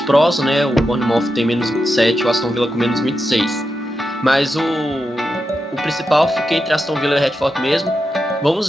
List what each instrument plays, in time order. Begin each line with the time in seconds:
0.12 kalimba B3
0.42 kalimba A3, clean electric guitar D4 F#4 A4
0.72 kalimba A3
1.01 clean electric guitar D4 F#4 A4
1.17 kalimba D4
1.60 clean electric guitar D4 F#4 B4, kalimba E4
1.75 kalimba F#4
2.21 clean electric guitar D4 F#4 A4
2.50 kalimba B3
2.79 kalimba A3, clean electric guitar D4 F#4 A4
2.95 kalimba D4
3.40 clean electric guitar D4 F#4 B4
3.99 clean electric guitar D4 F#4 A4
4.59 clean electric guitar D4 F#4 A4
5.18 clean electric guitar D4 F#4 A4
5.35 kalimba C#5
5.49 kalimba D5
5.78 clean electric guitar D4 F#4 B4, kalimba F#5
6.07 kalimba F#5
6.23 kalimba E5
6.37 clean electric guitar D4 F#4 B4
6.52 kalimba D5
6.96 clean electric guitar D4 F#4 A4
7.55 clean electric guitar D4 G4 B4
7.72 kalimba D5
7.86 kalimba E5
8.15 clean electric guitar D4 G4 D5, kalimba D5
8.30 kalimba C#5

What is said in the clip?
prós, né? O Bournemouth tem menos 27, o Aston Villa com menos 26. Mas o, o principal fica entre Aston Villa e Redford mesmo. Vamos